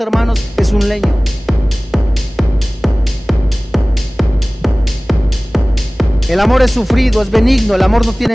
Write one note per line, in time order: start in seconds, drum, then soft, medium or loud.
0.13 kick loud
0.36 open hi-hat loud
0.58 kick loud
0.81 open hi-hat loud
1.03 kick loud
1.26 open hi-hat loud
1.49 kick loud
1.71 open hi-hat loud
1.94 kick loud
2.16 open hi-hat loud
2.39 kick loud
2.61 open hi-hat loud
2.84 kick loud
3.07 open hi-hat loud
3.29 kick loud
3.52 open hi-hat loud
3.74 kick loud
3.97 open hi-hat loud
4.19 kick loud
4.42 open hi-hat loud
4.64 kick loud
4.87 open hi-hat loud
5.10 kick loud
5.32 open hi-hat loud
5.55 kick loud
5.77 open hi-hat loud
6.00 kick loud
6.22 open hi-hat loud
6.45 kick loud
6.67 open hi-hat loud
6.90 kick loud
7.13 open hi-hat loud
7.35 kick loud
7.58 open hi-hat loud
7.80 kick loud
8.03 open hi-hat loud